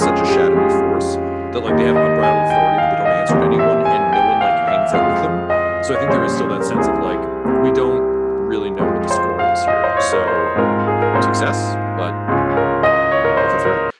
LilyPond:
<<
  \new Staff \with { instrumentName = "Grand piano" } { \time 3/4 \key f \minor \tempo 4 = 106 aes'8 g'8 aes'4. r8 | r8 ees''8 aes''8 g''8 f''8 ees''8 | r8 e''8 aes''8 g''8 f''8 e''8 | f''4 ees''8. des''16 c''8. bes'16 |
aes'4 g'4. r8 | r8 c''8 f''8 ees''16 c''16 des''16 bes'16 c''8 | bes'8 aes'16 bes'16 c''4. r8 | r8 bes'8 ees''8 des''16 bes'16 c''8 bes'8 | }
  \new Staff \with { instrumentName = "Grand piano" } { \time 3/4 \key f \minor <f, aes des' f'>4 <f, aes des' f'>2 | <ees, bes ees' g'>2. | <e, bes c' g'>2. | <f, aes c' f'>2 <bes,, g des' g'>4 |
<c, g c' e'>4 <c, g c' e'>2 | <f, aes c' f'>2. | <aes, aes c' f'>4 <aes, aes c' f'>2 | <des, aes des' f'>2. | }
>>